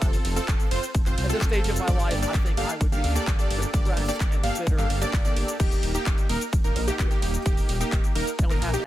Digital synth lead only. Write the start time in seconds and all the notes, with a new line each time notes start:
0.02 A4
0.36 A4
0.71 C5
1.06 C5
1.29 A4
1.53 A4
1.88 D5
2.23 D5
2.57 F5
2.92 F5
3.16 D5
3.39 D5
3.74 D5
4.09 D5
4.43 F5
4.78 F5
5.02 D5
5.25 D5
5.60 G4
5.95 G4
6.29 A#4
6.64 A#4
6.88 G4
7.11 G4
7.46 G4
7.81 G4
8.15 A#4
8.50 A#4
8.73 G4